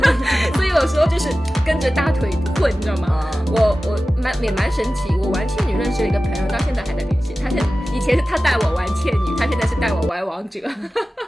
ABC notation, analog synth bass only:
X:1
M:4/4
L:1/8
Q:"Swing 16ths" 1/4=119
K:Ddor
V:1 name="Analog synth bass" clef=bass
z D,, D,, D,, z D,, D,, D,, | z D,, D,, D,, z D,, D,, D,, | z G,,, G,,, G,,, z G,,, G,,, G,,, | z G,,, G,,, G,,, z G,,, G,,, G,,, |
z D,, D,, D,, z D,, D,, D,, |]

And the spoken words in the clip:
所以有时候就是跟着大腿混，你知道吗？我我蛮也蛮神奇，我玩倩女认识了一个朋友，到现在还在联系。他现以前是他带我玩倩女，他现在是带我玩王者。